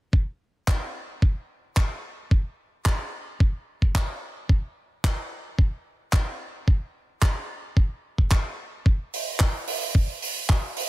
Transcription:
0, 0, Header, 1, 2, 480
1, 0, Start_track
1, 0, Tempo, 545455
1, 117, Time_signature, 4, 2, 24, 8
1, 9575, End_track
2, 0, Start_track
2, 0, Title_t, "Drums"
2, 115, Note_on_c, 9, 36, 101
2, 203, Note_off_c, 9, 36, 0
2, 596, Note_on_c, 9, 36, 104
2, 599, Note_on_c, 9, 39, 114
2, 684, Note_off_c, 9, 36, 0
2, 687, Note_off_c, 9, 39, 0
2, 1076, Note_on_c, 9, 36, 105
2, 1164, Note_off_c, 9, 36, 0
2, 1555, Note_on_c, 9, 36, 108
2, 1557, Note_on_c, 9, 39, 99
2, 1643, Note_off_c, 9, 36, 0
2, 1645, Note_off_c, 9, 39, 0
2, 2035, Note_on_c, 9, 36, 108
2, 2123, Note_off_c, 9, 36, 0
2, 2515, Note_on_c, 9, 36, 104
2, 2516, Note_on_c, 9, 39, 111
2, 2603, Note_off_c, 9, 36, 0
2, 2604, Note_off_c, 9, 39, 0
2, 2995, Note_on_c, 9, 36, 118
2, 3083, Note_off_c, 9, 36, 0
2, 3362, Note_on_c, 9, 36, 59
2, 3450, Note_off_c, 9, 36, 0
2, 3476, Note_on_c, 9, 36, 113
2, 3482, Note_on_c, 9, 39, 114
2, 3564, Note_off_c, 9, 36, 0
2, 3570, Note_off_c, 9, 39, 0
2, 3955, Note_on_c, 9, 36, 108
2, 4043, Note_off_c, 9, 36, 0
2, 4435, Note_on_c, 9, 36, 111
2, 4443, Note_on_c, 9, 39, 113
2, 4523, Note_off_c, 9, 36, 0
2, 4531, Note_off_c, 9, 39, 0
2, 4915, Note_on_c, 9, 36, 112
2, 5003, Note_off_c, 9, 36, 0
2, 5394, Note_on_c, 9, 39, 99
2, 5395, Note_on_c, 9, 36, 112
2, 5482, Note_off_c, 9, 39, 0
2, 5483, Note_off_c, 9, 36, 0
2, 5875, Note_on_c, 9, 36, 109
2, 5963, Note_off_c, 9, 36, 0
2, 6355, Note_on_c, 9, 36, 115
2, 6358, Note_on_c, 9, 39, 105
2, 6443, Note_off_c, 9, 36, 0
2, 6446, Note_off_c, 9, 39, 0
2, 6835, Note_on_c, 9, 36, 110
2, 6923, Note_off_c, 9, 36, 0
2, 7202, Note_on_c, 9, 36, 58
2, 7290, Note_off_c, 9, 36, 0
2, 7315, Note_on_c, 9, 36, 110
2, 7317, Note_on_c, 9, 39, 101
2, 7403, Note_off_c, 9, 36, 0
2, 7405, Note_off_c, 9, 39, 0
2, 7796, Note_on_c, 9, 36, 109
2, 7884, Note_off_c, 9, 36, 0
2, 8038, Note_on_c, 9, 46, 94
2, 8126, Note_off_c, 9, 46, 0
2, 8271, Note_on_c, 9, 39, 113
2, 8276, Note_on_c, 9, 36, 102
2, 8359, Note_off_c, 9, 39, 0
2, 8364, Note_off_c, 9, 36, 0
2, 8513, Note_on_c, 9, 46, 107
2, 8601, Note_off_c, 9, 46, 0
2, 8755, Note_on_c, 9, 36, 108
2, 8843, Note_off_c, 9, 36, 0
2, 8994, Note_on_c, 9, 46, 101
2, 9082, Note_off_c, 9, 46, 0
2, 9235, Note_on_c, 9, 36, 111
2, 9237, Note_on_c, 9, 39, 96
2, 9323, Note_off_c, 9, 36, 0
2, 9325, Note_off_c, 9, 39, 0
2, 9473, Note_on_c, 9, 46, 104
2, 9561, Note_off_c, 9, 46, 0
2, 9575, End_track
0, 0, End_of_file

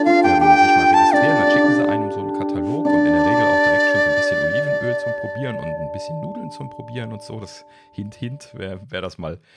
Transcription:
0, 0, Header, 1, 3, 480
1, 0, Start_track
1, 0, Tempo, 717703
1, 745, Time_signature, 2, 2, 24, 8
1, 745, Tempo, 809717
1, 1225, Tempo, 956938
1, 3145, Tempo, 983607
1, 4657, End_track
2, 0, Start_track
2, 0, Title_t, "Dizi"
2, 0, Program_c, 0, 73
2, 32, Note_on_c, 0, 77, 81
2, 135, Note_off_c, 0, 77, 0
2, 154, Note_on_c, 0, 79, 72
2, 256, Note_off_c, 0, 79, 0
2, 269, Note_on_c, 0, 79, 92
2, 627, Note_on_c, 0, 81, 80
2, 637, Note_off_c, 0, 79, 0
2, 758, Note_on_c, 0, 74, 72
2, 767, Note_off_c, 0, 81, 0
2, 1231, Note_off_c, 0, 74, 0
2, 1688, Note_on_c, 0, 74, 67
2, 3175, Note_off_c, 0, 74, 0
2, 4657, End_track
3, 0, Start_track
3, 0, Title_t, "Hammered dulcimer"
3, 0, Program_c, 1, 15
3, 0, Note_on_c, 1, 62, 65
3, 0, Note_on_c, 1, 67, 53
3, 0, Note_on_c, 1, 69, 53
3, 43, Note_on_c, 1, 65, 72
3, 159, Note_off_c, 1, 67, 0
3, 162, Note_on_c, 1, 67, 66
3, 272, Note_off_c, 1, 67, 0
3, 275, Note_on_c, 1, 67, 74
3, 656, Note_off_c, 1, 69, 0
3, 751, Note_off_c, 1, 62, 0
3, 754, Note_on_c, 1, 62, 51
3, 795, Note_off_c, 1, 62, 0
3, 797, Note_on_c, 1, 62, 39
3, 840, Note_off_c, 1, 62, 0
3, 842, Note_on_c, 1, 62, 44
3, 896, Note_off_c, 1, 62, 0
3, 898, Note_on_c, 1, 62, 36
3, 951, Note_off_c, 1, 62, 0
3, 953, Note_on_c, 1, 62, 41
3, 993, Note_off_c, 1, 62, 0
3, 995, Note_on_c, 1, 62, 38
3, 1051, Note_off_c, 1, 62, 0
3, 1053, Note_on_c, 1, 62, 46
3, 1111, Note_off_c, 1, 62, 0
3, 1113, Note_on_c, 1, 62, 35
3, 1687, Note_off_c, 1, 62, 0
3, 1689, Note_on_c, 1, 62, 73
3, 1983, Note_off_c, 1, 65, 0
3, 2041, Note_off_c, 1, 67, 0
3, 3550, Note_off_c, 1, 62, 0
3, 4657, End_track
0, 0, End_of_file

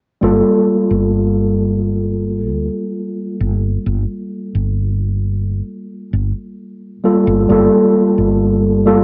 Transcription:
0, 0, Header, 1, 3, 480
1, 0, Start_track
1, 0, Key_signature, -2, "minor"
1, 0, Tempo, 909091
1, 120, Time_signature, 4, 2, 24, 8
1, 4771, End_track
2, 0, Start_track
2, 0, Title_t, "Tine electric piano"
2, 0, Program_c, 0, 4
2, 111, Note_on_c, 0, 55, 84
2, 116, Note_on_c, 0, 58, 74
2, 121, Note_on_c, 0, 65, 77
2, 126, Note_on_c, 0, 69, 94
2, 204, Control_c, 0, 64, 127
2, 3668, Note_off_c, 0, 55, 0
2, 3670, Note_off_c, 0, 58, 0
2, 3673, Note_off_c, 0, 65, 0
2, 3676, Note_off_c, 0, 69, 0
2, 3716, Note_on_c, 0, 55, 76
2, 3719, Note_on_c, 0, 58, 69
2, 3721, Note_on_c, 0, 65, 71
2, 3723, Note_on_c, 0, 69, 85
2, 3727, Control_c, 0, 64, 0
2, 3803, Control_c, 0, 64, 127
2, 3910, Note_off_c, 0, 55, 0
2, 3912, Note_off_c, 0, 58, 0
2, 3913, Note_off_c, 0, 65, 0
2, 3914, Note_off_c, 0, 69, 0
2, 3953, Note_on_c, 0, 55, 79
2, 3958, Note_on_c, 0, 58, 71
2, 3963, Note_on_c, 0, 65, 73
2, 3968, Control_c, 0, 64, 0
2, 3970, Note_on_c, 0, 69, 86
2, 4045, Control_c, 0, 64, 127
2, 4648, Note_off_c, 0, 55, 0
2, 4650, Note_off_c, 0, 58, 0
2, 4653, Note_off_c, 0, 65, 0
2, 4656, Note_off_c, 0, 69, 0
2, 4676, Note_on_c, 0, 55, 86
2, 4679, Note_on_c, 0, 58, 79
2, 4682, Note_on_c, 0, 65, 77
2, 4683, Note_on_c, 0, 69, 96
2, 4771, Note_off_c, 0, 55, 0
2, 4771, Note_off_c, 0, 58, 0
2, 4771, Note_off_c, 0, 65, 0
2, 4771, Note_off_c, 0, 69, 0
2, 4771, End_track
3, 0, Start_track
3, 0, Title_t, "Fretless electric bass"
3, 0, Program_c, 1, 35
3, 118, Note_on_c, 1, 31, 88
3, 213, Note_off_c, 1, 31, 0
3, 478, Note_on_c, 1, 31, 77
3, 1320, Note_off_c, 1, 31, 0
3, 1320, Note_on_c, 1, 38, 72
3, 1414, Note_off_c, 1, 38, 0
3, 1798, Note_on_c, 1, 31, 86
3, 1985, Note_off_c, 1, 31, 0
3, 2040, Note_on_c, 1, 31, 94
3, 2134, Note_off_c, 1, 31, 0
3, 2401, Note_on_c, 1, 31, 80
3, 2957, Note_off_c, 1, 31, 0
3, 3238, Note_on_c, 1, 31, 79
3, 3333, Note_off_c, 1, 31, 0
3, 3840, Note_on_c, 1, 31, 100
3, 3932, Note_off_c, 1, 31, 0
3, 3958, Note_on_c, 1, 31, 96
3, 4053, Note_off_c, 1, 31, 0
3, 4319, Note_on_c, 1, 31, 76
3, 4771, Note_off_c, 1, 31, 0
3, 4771, End_track
0, 0, End_of_file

